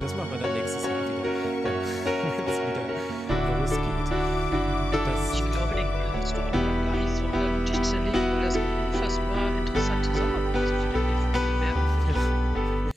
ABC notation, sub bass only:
X:1
M:4/4
L:1/16
Q:1/4=74
K:D
V:1 name="Sub bass" clef=bass
z16 | D,,,3 D,,,3 F,,,4 A,,,2 F,,,2 D,,,2 | E,,,4 E,,,4 E,,,8 | G,,,3 G,,,3 B,,,4 D,,2 B,,,2 G,,,2 |]